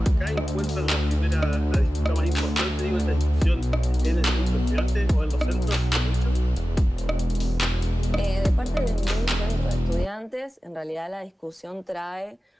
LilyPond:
<<
  \new Staff \with { instrumentName = "Detuned saw bass" } { \clef bass \time 4/4 \key e \mixolydian \tempo 4 = 143 d,1~ | d,1 | b,,1~ | b,,2.~ b,,8 e,,8~ |
e,,1~ | e,,1 | }
  \new DrumStaff \with { instrumentName = "Drums" } \drummode { \time 4/4 <hh bd>8 hh16 ss16 hh16 hh32 hh32 hho8 <hc hh>8 hh8 hh16 ss16 hh8 | <hh bd>8 hh16 ss16 hh16 hh32 hh32 <hc hho>8 <hc hh>8 hh8 hh8 hh8 | <hh bd>8 hh16 ss16 hh16 hh32 hh32 hho8 <hc hh>8 hh8 hh16 ss16 hh8 | <hh bd>8 hh16 ss16 hh16 hh32 hh32 <hc hho>8 <hc hh>8 hh8 hh8 hh8 |
<hh bd>8 hh16 ss16 hh16 hh32 hh32 hho8 <hc hh>8 hh8 hh16 ss16 hh8 | <hh bd>8 hh16 ss16 hh16 hh32 hh32 <hc hho>8 <hc hh>8 hh8 hh8 hh8 | }
>>